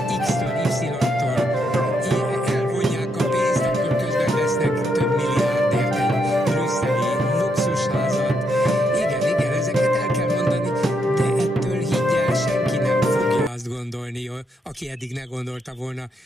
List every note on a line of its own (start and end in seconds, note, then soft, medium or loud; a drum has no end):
0.00 3.18 G2 medium
0.00 3.17 D3 medium
0.00 1.22 D5 medium
0.00 0.34 E5 medium
0.00 0.19 G5 medium
0.00 0.17 A5 loud
0.00 0.22 A5 medium
0.00 1.37 A5 medium
0.19 1.74 G5 medium
0.19 0.29 G5 medium
0.19 0.31 G5 medium
0.27 0.48 F5 medium
0.27 0.52 F5 medium
0.27 0.47 F5 medium
0.27 riq medium
0.27 frame drum medium
0.46 1.05 E5 medium
0.46 0.83 E5 medium
0.46 0.64 E5 medium
0.46 riq soft
0.46 frame drum soft
0.65 0.82 E5 medium
0.65 riq medium
0.65 frame drum medium
0.84 frame drum soft
0.99 1.34 F5 medium
0.99 1.29 F5 loud
0.99 1.27 F5 medium
0.99 riq medium
0.99 frame drum medium
1.28 1.38 E5 medium
1.28 3.00 E5 medium
1.35 1.92 D5 medium
1.35 1.56 D5 medium
1.35 1.55 D5 medium
1.35 riq medium
1.35 frame drum medium
1.54 1.69 C5 medium
1.54 1.64 C5 medium
1.54 1.70 C5 medium
1.54 riq soft
1.54 frame drum soft
1.63 1.70 A#4 medium
1.69 1.95 C5 medium
1.69 3.20 C5 medium
1.69 1.91 C5 medium
1.74 riq medium
1.74 frame drum medium
1.92 2.13 D5 medium
1.92 3.38 D5 medium
1.92 2.11 D5 medium
1.92 frame drum soft
2.09 4.45 G4 medium
2.09 3.01 G4 medium
2.09 2.89 G4 medium
2.09 riq medium
2.09 frame drum loud
2.48 riq medium
2.48 frame drum medium
2.84 riq medium
2.84 frame drum loud
3.19 7.56 G2 medium
3.19 7.56 D3 medium
3.19 3.40 C5 medium
3.19 4.10 C5 medium
3.19 riq medium
3.19 frame drum medium
3.23 3.56 C5 loud
3.23 3.28 D5 medium
3.37 3.74 D5 medium
3.37 3.73 D5 medium
3.37 riq soft
3.37 frame drum soft
3.55 5.28 E5 medium
3.55 3.75 E5 loud
3.55 frame drum medium
3.74 3.92 D5 medium
3.74 4.09 D5 medium
3.74 riq medium
3.74 frame drum soft
3.91 5.35 D5 medium
3.91 4.27 D5 medium
3.91 frame drum medium
4.10 4.19 C5 medium
4.10 4.29 C5 loud
4.10 riq soft
4.19 5.17 C5 medium
4.26 4.58 A#4 medium
4.26 riq medium
4.26 frame drum medium
4.31 4.68 A#4 loud
4.31 4.67 A#4 medium
4.47 riq soft
4.47 frame drum soft
4.58 4.69 A#4 medium
4.63 4.87 A4 medium
4.63 4.85 A4 medium
4.63 frame drum medium
4.81 4.93 A#4 medium
4.81 4.88 C5 medium
4.81 riq medium
4.81 frame drum soft
4.86 5.20 A#4 medium
4.86 5.37 A#4 medium
4.94 5.06 A#4 medium
5.00 frame drum medium
5.07 6.46 A#4 medium
5.18 6.61 C5 medium
5.18 5.39 C5 medium
5.18 riq soft
5.35 6.29 D5 medium
5.35 5.76 D5 loud
5.35 5.72 D5 loud
5.35 riq medium
5.35 frame drum medium
5.56 riq soft
5.56 frame drum soft
5.73 7.40 F5 medium
5.73 5.92 F5 medium
5.73 5.92 F5 loud
5.73 frame drum medium
5.91 7.46 G5 loud
5.91 6.44 G5 loud
5.91 6.10 G5 medium
5.91 riq medium
5.91 frame drum soft
6.09 6.18 E5 loud
6.09 frame drum medium
6.28 7.02 D5 medium
6.28 6.50 D5 loud
6.28 riq soft
6.46 6.66 A#4 medium
6.46 6.64 A#4 medium
6.46 6.84 A#4 loud
6.46 riq medium
6.46 frame drum medium
6.61 6.83 C5 medium
6.66 8.78 A#4 medium
6.66 6.86 A#4 medium
6.83 7.57 C5 medium
6.83 7.04 C5 medium
6.83 7.01 C5 loud
6.83 frame drum medium
7.02 7.14 C#5 loud
7.02 7.38 D5 medium
7.02 7.59 D5 medium
7.02 riq soft
7.14 7.58 D5 loud
7.20 riq soft
7.20 frame drum medium
7.38 8.11 D5 medium
7.57 11.93 G2 medium
7.57 11.92 D3 medium
7.57 7.75 C5 medium
7.57 8.47 C5 medium
7.57 7.62 D5 medium
7.57 riq medium
7.57 frame drum medium
7.61 7.94 C5 loud
7.76 7.96 D5 medium
7.76 riq soft
7.76 frame drum soft
7.94 9.01 E5 medium
7.94 8.12 E5 medium
7.94 8.13 E5 medium
7.94 frame drum medium
8.11 8.66 D5 medium
8.11 8.48 D5 medium
8.11 8.46 D5 medium
8.11 riq soft
8.11 frame drum soft
8.29 frame drum medium
8.47 9.73 C5 medium
8.47 8.66 C5 medium
8.47 8.69 C5 loud
8.47 riq soft
8.65 9.20 D5 medium
8.65 9.21 D5 medium
8.65 9.03 D5 loud
8.65 riq medium
8.65 frame drum medium
8.84 riq soft
8.84 frame drum soft
9.01 9.20 E5 loud
9.01 10.74 E5 medium
9.20 9.71 D5 medium
9.20 9.55 D5 medium
9.20 9.56 D5 medium
9.20 riq soft
9.20 frame drum soft
9.38 frame drum medium
9.56 10.28 D5 medium
9.56 riq soft
9.74 9.91 C5 medium
9.74 10.08 C5 medium
9.74 10.09 C5 loud
9.74 riq medium
9.74 frame drum medium
9.91 11.89 C5 medium
9.91 riq soft
9.91 frame drum soft
10.10 frame drum medium
10.28 10.59 D5 medium
10.28 12.14 D5 medium
10.28 10.63 D5 medium
10.28 riq soft
10.28 frame drum soft
10.47 frame drum medium
10.65 12.77 A#4 medium
10.65 10.87 A#4 medium
10.65 riq soft
10.83 13.19 G4 medium
10.83 11.53 G4 medium
10.83 11.58 G4 medium
10.83 riq medium
10.83 frame drum medium
11.03 riq soft
11.20 frame drum medium
11.38 riq medium
11.38 frame drum soft
11.56 frame drum medium
11.92 13.47 G2 medium
11.92 13.47 D3 medium
11.92 12.84 C5 medium
11.92 12.27 C5 medium
11.92 12.33 C5 loud
11.92 riq medium
11.92 frame drum medium
12.10 riq soft
12.10 frame drum soft
12.28 12.50 E5 medium
12.28 13.47 E5 medium
12.28 12.50 E5 loud
12.28 frame drum medium
12.46 12.64 D5 medium
12.46 12.83 D5 medium
12.46 12.89 D5 loud
12.46 riq medium
12.46 frame drum soft
12.64 13.47 D5 medium
12.64 frame drum medium
12.84 13.04 C5 medium
12.84 13.47 C5 medium
12.84 13.03 C5 loud
12.84 riq soft
13.02 13.20 A#4 medium
13.02 13.36 A#4 medium
13.02 13.42 A#4 loud
13.02 riq medium
13.02 frame drum medium
13.20 13.44 A#4 medium
13.20 riq soft
13.20 frame drum soft
13.37 13.47 A4 medium
13.37 13.47 A4 loud
13.37 frame drum medium